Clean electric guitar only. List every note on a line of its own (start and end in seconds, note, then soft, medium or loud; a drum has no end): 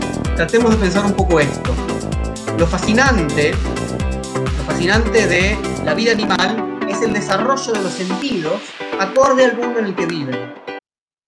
0.01 0.20 D4 medium
0.01 0.13 G4 loud
0.01 0.12 B4 loud
0.13 muted clean electric guitar stroke soft
0.25 0.47 E4 medium
0.25 0.47 G4 medium
0.25 0.47 B4 loud
0.48 muted clean electric guitar stroke soft
0.60 0.71 E4 medium
0.60 0.71 G4 medium
0.60 0.72 B4 medium
0.72 muted clean electric guitar stroke soft
0.84 muted clean electric guitar stroke soft
0.95 1.14 E4 medium
0.95 1.07 G4 medium
0.95 1.06 B4 medium
1.07 muted clean electric guitar stroke soft
1.19 muted clean electric guitar stroke soft
1.30 1.41 E4 medium
1.30 1.41 G4 medium
1.30 1.42 B4 medium
1.42 1.61 E4 medium
1.42 1.53 G4 medium
1.42 1.52 B4 medium
1.54 muted clean electric guitar stroke soft
1.65 muted clean electric guitar stroke soft
1.77 muted clean electric guitar stroke soft
1.88 2.07 E4 medium
1.88 2.00 G4 medium
1.88 1.99 C5 medium
2.00 muted clean electric guitar stroke medium
2.12 2.34 E4 medium
2.12 2.34 G4 medium
2.12 2.34 C5 medium
2.36 muted clean electric guitar stroke soft
2.47 2.58 E4 medium
2.47 2.58 G4 medium
2.47 2.59 C5 medium
2.59 muted clean electric guitar stroke medium
2.71 muted clean electric guitar stroke soft
2.82 3.01 E4 medium
2.82 2.94 G4 loud
2.82 2.93 C5 loud
2.94 muted clean electric guitar stroke soft
3.06 muted clean electric guitar stroke soft
3.17 3.28 E4 medium
3.17 3.29 G4 medium
3.17 3.29 C5 medium
3.29 3.48 E4 medium
3.29 3.41 G4 medium
3.29 3.40 C5 medium
3.41 muted clean electric guitar stroke soft
3.53 muted clean electric guitar stroke soft
3.65 muted clean electric guitar stroke medium
3.76 3.95 E4 medium
3.76 3.88 G4 loud
3.76 3.87 C5 loud
3.88 muted clean electric guitar stroke medium
4.00 4.21 E4 medium
4.00 4.22 G4 medium
4.00 4.22 C5 loud
4.23 muted clean electric guitar stroke soft
4.35 4.45 E4 medium
4.35 4.46 G4 medium
4.35 4.46 C5 medium
4.47 muted clean electric guitar stroke soft
4.58 muted clean electric guitar stroke soft
4.70 4.89 E4 medium
4.70 4.81 G4 medium
4.70 4.81 C5 medium
4.82 muted clean electric guitar stroke soft
4.93 muted clean electric guitar stroke soft
5.05 5.16 E4 soft
5.05 5.16 G4 medium
5.05 5.17 C5 medium
5.17 5.36 E4 medium
5.17 5.29 G4 medium
5.17 5.28 C5 loud
5.29 muted clean electric guitar stroke medium
5.52 muted clean electric guitar stroke soft
5.64 5.83 E4 medium
5.64 5.75 G4 medium
5.64 5.75 C5 medium
5.76 muted clean electric guitar stroke medium
7.75 7.96 D4 medium
7.75 7.97 G4 medium
7.75 7.97 B4 medium
7.98 muted clean electric guitar stroke soft
8.10 8.21 D4 soft
8.10 8.21 G4 medium
8.10 8.21 B4 medium
8.22 muted clean electric guitar stroke soft
8.33 muted clean electric guitar stroke soft
8.45 8.64 D4 medium
8.45 8.56 G4 medium
8.45 8.56 B4 medium
8.57 muted clean electric guitar stroke soft
8.68 muted clean electric guitar stroke soft
8.80 8.91 D4 soft
8.80 8.91 G4 medium
8.80 8.92 B4 medium
8.92 9.11 D4 medium
8.92 9.04 G4 medium
8.92 9.03 B4 medium
9.04 muted clean electric guitar stroke soft
9.16 muted clean electric guitar stroke soft
9.27 muted clean electric guitar stroke medium
9.39 9.58 D4 medium
9.39 9.50 G4 medium
9.39 9.49 B4 medium
9.51 muted clean electric guitar stroke soft
9.62 9.84 D4 medium
9.62 9.84 G4 medium
9.62 9.85 B4 medium
9.86 muted clean electric guitar stroke soft
9.97 10.08 D4 soft
9.97 10.08 G4 medium
9.97 10.09 B4 medium
10.09 muted clean electric guitar stroke soft
10.21 muted clean electric guitar stroke medium
10.32 10.51 D4 medium
10.32 10.44 G4 medium
10.32 10.43 B4 medium
10.44 muted clean electric guitar stroke soft
10.56 muted clean electric guitar stroke soft
10.68 10.78 D4 soft
10.68 10.79 G4 medium
10.68 10.79 B4 medium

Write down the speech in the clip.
Tratemos de pensar un poco esto. Lo fascinante, lo fascinante de la vida animal es el desarrollo de los sentidos acorde al mundo en el que viven.